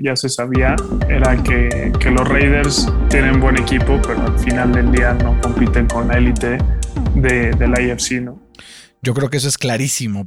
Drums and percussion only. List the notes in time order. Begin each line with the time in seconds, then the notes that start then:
0.55 kick
0.69 high tom
0.78 closed hi-hat
1.01 kick
1.25 closed hi-hat
1.38 kick, high tom
1.48 kick
1.71 closed hi-hat
1.94 kick
2.08 high tom
2.18 closed hi-hat
2.41 kick
2.64 closed hi-hat
2.78 high tom
2.87 kick
3.11 closed hi-hat
3.34 kick
3.48 high tom
3.57 closed hi-hat
3.71 kick
3.80 kick
4.04 closed hi-hat
4.17 high tom
4.27 kick
4.50 closed hi-hat
4.73 kick
4.87 high tom
4.97 closed hi-hat
5.10 kick
5.20 kick
5.43 closed hi-hat
5.57 high tom
5.66 kick
5.90 closed hi-hat
6.13 kick
6.27 high tom
6.36 closed hi-hat
6.60 kick
6.83 closed hi-hat
6.96 kick, high tom
7.06 kick
7.29 closed hi-hat
7.43 kick
7.53 kick
7.66 high tom
7.76 closed hi-hat